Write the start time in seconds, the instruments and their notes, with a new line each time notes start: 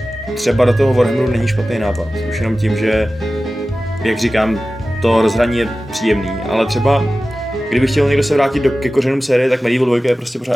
Already playing: fingered electric bass C#2, ney D#5
0.23 nylon-string guitar G#3, ney E5, snare
0.28 nylon-string guitar C#4 E4 G#4
0.48 fingered electric bass G#1, ney C#5, kick
0.65 snare
0.79 nylon-string guitar G#3 C#4 E4 G#4, snare
0.91 snare
1.00 nylon-string guitar G#3 C#4 E4 G#4, ney C#5, snare
1.15 snare
1.24 fingered electric bass G#1, ney C5, kick
1.42 snare
1.55 nylon-string guitar G#3 C4 D#4 G#4, ney C#5, snare
1.70 snare
1.81 fingered electric bass D#2, ney D#5, snare
1.98 snare
2.04 ney D#5
2.12 nylon-string guitar G#3 C4 D#4 G#4, snare
2.20 ney D#5
2.37 fingered electric bass G#1, ney C5, kick, snare
2.68 nylon-string guitar G#3 C4 D#4 G#4, snare
2.81 snare
2.93 fingered electric bass D#2, kick
3.07 snare
3.20 nylon-string guitar G#3 C4 D#4 G#4, snare
3.33 snare
3.44 nylon-string guitar G#3 C4 D#4 G#4, snare
3.57 snare
3.69 fingered electric bass F#1, accordion E4, ney E5, kick
3.84 snare
4.00 nylon-string guitar A3 C#4 F#4 A4, accordion D#4, ney D#5, snare
4.12 snare
4.24 fingered electric bass C#2, accordion C#4, ney C#5, snare
4.40 snare
4.54 nylon-string guitar A3 C#4 F#4 A4, snare
4.80 fingered electric bass F#1, accordion D#4, ney E5, kick, snare
4.85 ney D#5
5.10 nylon-string guitar A3 C#4 F#4 A4, accordion E4, ney E5, snare
5.24 snare
5.35 fingered electric bass C#2, accordion C#4, ney C#5, kick
5.50 snare
5.64 nylon-string guitar A3 C#4 F#4 A4, accordion C#4, ney C#5, snare
5.76 snare
5.87 nylon-string guitar A3 C#4 F#4 A4, accordion D#4, ney D#5, snare
5.99 snare
6.10 fingered electric bass C#2, accordion E4, ney E5, kick
6.27 snare
6.42 nylon-string guitar G#3 C#4 E4 G#4, accordion F#4, ney F#5, snare
6.55 snare
6.66 fingered electric bass G#1, accordion G#4, ney G#5, snare
6.82 snare
6.98 nylon-string guitar G#3 C#4 E4 G#4, snare
7.06 accordion F#4, ney F#5, snare
7.21 fingered electric bass C#2, accordion E4, ney E5, kick, snare
7.38 snare
7.52 nylon-string guitar G#3 C#4 E4 G#4, snare
7.60 accordion D#4, ney D#5
7.65 snare
7.76 fingered electric bass G#1, accordion C#4, ney C#5, kick
7.85 accordion D#4, ney D#5
7.91 accordion C#4, ney C#5, snare
8.04 nylon-string guitar G#3 C#4 E4 G#4, snare
8.17 snare
8.29 nylon-string guitar G#3 C#4 E4 G#4
8.52 fingered electric bass C#2, nylon-string guitar G#3 C#4 E4 G#4, accordion C#4, ney C#5, kick